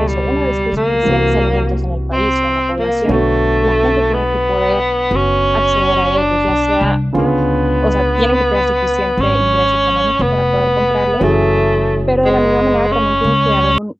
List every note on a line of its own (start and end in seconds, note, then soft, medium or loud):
0.00 0.68 C#2 medium
0.00 1.06 B2 soft
0.00 1.01 E3 soft
0.00 1.02 G3 soft
0.00 1.06 C#4 soft
0.00 1.07 G4 soft
0.08 0.74 G3 medium
0.72 1.03 C#2 medium
0.77 1.88 A#3 medium
1.03 3.05 C2 medium
1.03 3.07 E3 soft
1.03 3.08 G3 soft
1.03 3.09 A#3 soft
1.07 3.09 C4 soft
1.07 3.09 F#4 soft
2.12 2.73 C4 medium
2.79 3.14 A#3 medium
3.05 7.11 D3 medium
3.05 7.13 A3 soft
3.05 5.09 B3 soft
3.09 5.08 B1 medium
3.09 4.15 A3 medium
3.09 5.11 F#4 medium
3.09 7.15 C#5 soft
4.14 5.17 B3 medium
5.10 6.43 F#1 medium
5.10 7.12 B3 soft
5.10 7.15 F#4 soft
5.15 6.19 C#4 medium
6.17 6.99 D4 medium
6.47 6.78 B1 medium
6.81 7.12 C2 medium
7.13 9.14 C#2 medium
7.13 11.20 D3 medium
7.13 11.20 G#3 soft
7.13 11.20 B3 soft
7.13 11.20 C#4 soft
7.13 11.21 F4 medium
7.18 9.22 B3 medium
9.17 10.15 G#1 medium
9.17 10.23 C#4 medium
10.19 11.17 F1 medium
10.19 11.25 B3 medium
11.21 13.20 F#1 medium
11.21 13.78 E3 medium
11.21 13.78 F#3 medium
11.21 12.06 A3 medium
11.21 13.78 C#4 medium
11.21 13.78 E4 medium
11.21 13.78 G#4 medium
12.25 12.94 G#3 medium
12.92 13.78 C#4 loud
13.24 13.78 C#2 medium